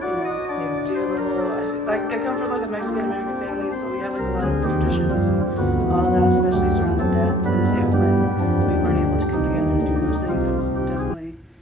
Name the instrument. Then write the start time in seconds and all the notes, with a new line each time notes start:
pipe organ
0.02 F#4 D5
0.25 D#5
0.49 D4 D5
0.95 C5
1.18 A#4
1.40 A4
1.87 G4
2.10 A#4
2.34 A4
2.80 A#3 G4
2.87 F4
2.94 G4
3.27 C4
3.49 D4
3.72 C4 C5
4.18 C2 C3 A#4
4.41 D2 D3 G#4
4.64 D#2 D#3 G4
4.88 F2 F3
5.11 G2 G3 F4
5.58 D2 D3 B3 F#4
5.81 E2 E3
6.06 F#2 F#3
6.53 D2 D3 A3 G4
6.77 E2 E3
6.99 F#2 F#3 C4 A4
7.45 G2 G3 B3 B4
7.70 G#2 G#3
7.93 G2 G3 G4
8.40 F2 F3 D4
8.63 D#2 D#3
8.87 D2 D3
9.33 C2 C3 D#4
9.57 D#2 D#3
9.82 D2 D3
10.29 C2 C3 C4 F4
10.76 G4
10.99 G#4